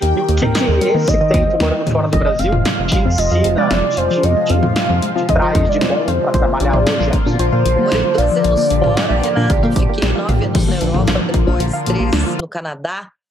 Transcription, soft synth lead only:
Already playing: G4
0.42 A#4
0.82 A#4
1.08 D#5
2.13 D#5
2.39 F5
3.18 D#5
3.58 D5
3.97 C5
4.24 D#5
4.50 F5
5.29 D#5
5.69 D5
6.08 C5
6.34 C5
6.61 D5
7.39 C5
8.18 D5

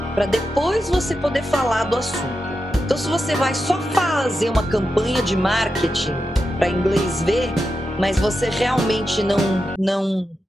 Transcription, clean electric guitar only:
Already playing: D#2 G3 A#3
0.03 D#3
0.33 G3
0.63 D#3
0.93 F#2
1.23 A#3
1.53 C#4
1.84 F#3
2.13 A#3
2.44 F#3
2.74 D#2
3.04 G3
3.35 A#3
3.65 D#3
3.95 G3
4.25 D#3
4.55 F2
4.85 G#3
5.15 C4
5.45 F3
5.75 G#3
6.06 F3
6.36 D#2
6.66 G3
6.96 A#3
7.27 D#3
7.57 G3
7.87 D#3
8.17 F#2
8.47 A#3
8.78 C#4
9.07 F#3
9.38 A#3
9.68 F#3

